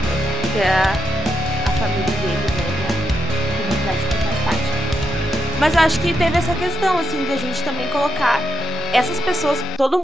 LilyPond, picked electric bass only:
\new Staff \with { instrumentName = "Picked electric bass" } { \clef bass \time 4/4 \key cis \minor \tempo 4 = 147 cis,,4 cis,8 cis,,8 cis,,8 cis,,8 cis,,8 cis,,8 | cis,,8 gis,,8 cis,,8 cis,8 cis,,8 fis,,8 gis,,8 e,,8 | cis,,4 cis,8 cis,,8 cis,,8 cis,,8 cis,,8 cis,,8 | cis,,8 gis,,8 cis,,8 cis,8 cis,,8 dis,,8 d,,8 e,,8 |
r1 | r1 | }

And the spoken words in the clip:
que é a, a família dele, né? E a comunidade que ele faz parte. Mas eu acho que teve essa questão, assim, de a gente também colocar essas pessoas, todo